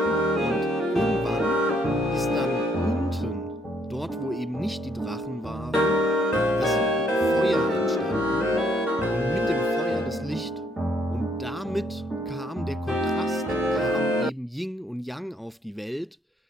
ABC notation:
X:1
M:4/4
L:1/8
Q:"Swing" 1/4=134
K:Eb
V:1 name="Saxophone section"
[G,_DEB] [F,B,DA] [E,B,DG] [G,B,DF] [E,B,DG] [F,B,DA] [G,DEB] [E,B,DG] | [F,B,DA]6 z2 | z8 | z [G,_DEB]3 [A,DFc] [B,EG_d]2 [B,=EGc]- |
[B,=EGc] [G,^CEB] [_G,=C_E=A] [=E,B,^C=G] [=G,C=EB] [=A,_E_G=c] [B,=E=G^c] [G,CEB] | [B,FAc]6 z2 | z8 | z [F,CEG]3 [F,CE=A] [=A,EFc]2 [F,CEB] |]
V:2 name="Grand piano" clef=bass
[E,,G,]2 [G,_DE] z B,,,2 [G,DE] z | [B,,,D,]2 [A,B,D] z [F,,,F,,]2 [A,B,D] z | F,,,2 [A,B,D] z F,,,2 [A,B,D] z | E,,2 [G,_DE] z B,,,2 [G,DE] z |
[=E,,=E,]2 [G,^C=E] z [B,,,B,,]2 [G,CE] z | B,,,2 [A,B,D] z F,,,2 [A,B,D] z | [F,,,F,,]2 [A,B,D] z F,,,2 [A,B,D] z | F,,2 [F,=A,E] z C,,2 [F,A,E] z |]